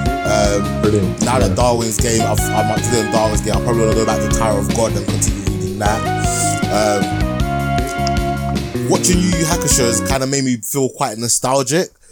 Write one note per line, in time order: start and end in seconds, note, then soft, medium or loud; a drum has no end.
0.05 0.14 C#3 medium
0.05 0.47 C#4 medium
0.05 0.18 F#4 medium
0.05 0.47 F5 loud
0.05 kick loud
0.05 closed hi-hat medium
0.25 0.91 C#2 medium
0.25 0.37 F4 medium
0.25 closed hi-hat medium
0.44 0.83 G#3 medium
0.44 0.56 F4 medium
0.44 0.84 D#5 medium
0.44 kick loud
0.44 closed hi-hat medium
0.64 0.76 C#4 medium
0.64 snare soft
0.64 closed hi-hat medium
0.83 0.95 F4 medium
0.83 snare loud
0.83 closed hi-hat medium
1.02 1.10 A#1 medium
1.02 1.15 F4 medium
1.02 closed hi-hat medium
1.21 1.38 A1 medium
1.21 1.47 C#4 medium
1.21 snare loud
1.21 closed hi-hat medium
1.41 kick medium
1.41 closed hi-hat medium
1.60 1.77 G#1 medium
1.60 1.85 F#4 medium
1.60 kick medium
1.60 closed hi-hat medium
1.80 snare soft
1.80 closed hi-hat medium
1.99 2.15 F#1 medium
1.99 2.11 G#4 medium
1.99 kick loud
1.99 closed hi-hat medium
2.18 2.68 G#1 medium
2.18 2.28 C#4 medium
2.18 2.31 F#4 medium
2.18 2.28 F5 medium
2.18 snare soft
2.18 closed hi-hat medium
2.37 2.78 D#4 medium
2.37 2.50 F#4 medium
2.37 2.79 F#5 loud
2.37 kick loud
2.37 closed hi-hat medium
2.57 2.69 D#4 medium
2.57 closed hi-hat medium
2.76 2.93 G#1 medium
2.76 3.35 D#4 medium
2.76 2.89 F#4 medium
2.76 3.35 G#5 loud
2.76 snare loud
2.76 closed hi-hat medium
2.96 3.08 F#4 medium
2.96 closed hi-hat medium
3.15 3.40 D#4 medium
3.15 snare loud
3.15 closed hi-hat medium
3.24 3.33 G#1 medium
3.34 3.51 C2 medium
3.34 kick medium
3.34 closed hi-hat medium
3.53 3.93 C#2 medium
3.53 5.04 G#3 medium
3.53 3.78 F4 medium
3.53 5.05 C#5 loud
3.53 kick loud
3.53 closed hi-hat medium
3.73 closed hi-hat medium
3.92 4.00 C#3 medium
3.92 4.05 F#4 medium
3.92 kick loud
3.92 snare soft
3.92 closed hi-hat medium
4.11 4.77 C#2 medium
4.11 4.24 F4 medium
4.11 closed hi-hat medium
4.30 4.43 F4 medium
4.30 kick loud
4.30 closed hi-hat medium
4.50 4.62 C#4 medium
4.50 closed hi-hat medium
4.69 4.81 F4 medium
4.69 snare loud
4.69 closed hi-hat medium
4.89 4.97 A#1 medium
4.89 5.01 F4 medium
4.89 closed hi-hat medium
5.08 5.24 G#1 medium
5.08 5.33 C#4 medium
5.08 snare loud
5.08 closed hi-hat medium
5.27 kick medium
5.27 snare soft
5.27 closed hi-hat medium
5.46 5.63 G#1 medium
5.46 5.71 F#4 medium
5.46 kick loud
5.46 closed hi-hat medium
5.66 closed hi-hat medium
5.86 6.02 F#1 loud
5.86 6.07 B3 medium
5.86 5.98 G#4 medium
5.86 6.07 D#5 loud
5.86 kick loud
5.86 closed hi-hat medium
6.05 6.54 G#1 medium
6.05 6.24 D#4 medium
6.05 6.17 F#4 medium
6.05 6.24 F#5 loud
6.05 snare soft
6.05 closed hi-hat medium
6.24 6.42 B3 medium
6.24 6.36 F#4 medium
6.24 6.42 F5 loud
6.24 kick loud
6.24 snare soft
6.24 closed hi-hat medium
6.43 6.62 C#4 medium
6.43 6.55 D#4 medium
6.43 6.61 F5 loud
6.43 closed hi-hat medium
6.62 6.79 G#1 medium
6.62 7.22 D#4 medium
6.62 6.75 F#4 medium
6.62 7.23 F#5 loud
6.62 snare loud
6.62 closed hi-hat medium
6.82 6.94 F#4 medium
6.82 closed hi-hat medium
7.01 7.26 D#4 medium
7.01 snare loud
7.01 closed hi-hat medium
7.11 7.19 G#1 medium
7.20 7.37 B1 medium
7.20 7.42 B3 medium
7.20 7.41 D#5 medium
7.20 kick medium
7.20 closed hi-hat medium
7.39 7.80 C#2 medium
7.39 8.95 C#4 medium
7.39 7.64 F4 medium
7.39 8.94 F5 loud
7.39 kick loud
7.39 closed hi-hat medium
7.59 closed hi-hat medium
7.78 7.86 C#3 medium
7.78 7.91 F#4 medium
7.78 kick loud
7.78 snare soft
7.78 closed hi-hat medium
7.97 8.63 C#2 medium
7.97 8.10 F4 medium
7.97 closed hi-hat medium
8.17 8.29 F4 medium
8.17 kick loud
8.17 snare soft
8.17 closed hi-hat medium
8.36 8.48 C#4 medium
8.36 closed hi-hat medium
8.55 8.68 F4 medium
8.55 snare loud
8.55 closed hi-hat medium
8.74 8.92 B2 medium
8.74 8.87 F4 medium
8.74 closed hi-hat medium
8.93 9.11 A#2 medium
8.93 9.18 C#4 medium
8.93 snare loud
8.93 closed hi-hat medium
9.13 9.31 G#2 medium
9.13 kick medium
9.13 closed hi-hat medium
9.32 9.41 F#2 medium
9.32 9.57 D#4 medium
9.32 9.53 C#5 loud
9.32 kick loud
9.32 closed hi-hat medium
9.52 9.60 F#2 medium
9.52 9.71 B4 loud
9.52 kick medium
9.52 closed hi-hat medium
9.70 9.79 D#2 medium
9.70 9.83 C#4 medium
9.70 10.07 C#5 medium
9.70 kick loud
9.70 closed hi-hat medium
9.80 10.05 F#2 medium
9.90 10.02 D#4 medium
9.90 closed hi-hat medium
10.09 10.15 F#3 medium
10.09 10.15 C#4 medium
10.09 kick loud
10.09 closed hi-hat medium